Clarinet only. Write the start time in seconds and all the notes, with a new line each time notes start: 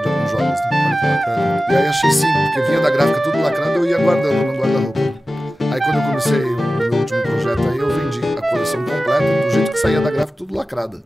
Already playing: D5
0.40 F5
0.71 A5
0.92 G5
1.24 F5
1.70 G5
2.03 A#5
2.23 A5
2.56 C5
3.01 D5
3.34 E5
3.53 D5
3.77 C5
3.86 C#5
5.81 G5
5.94 F5
6.14 D5
6.26 A4
6.44 F4
6.59 G4
6.79 A#4
7.11 C5
7.25 A#4
7.44 G4
7.58 F4
7.78 G#4
8.42 E5
8.56 D5
8.75 F#4
8.90 B4
9.08 D5
9.20 C#5
9.74 A#4
9.85 A4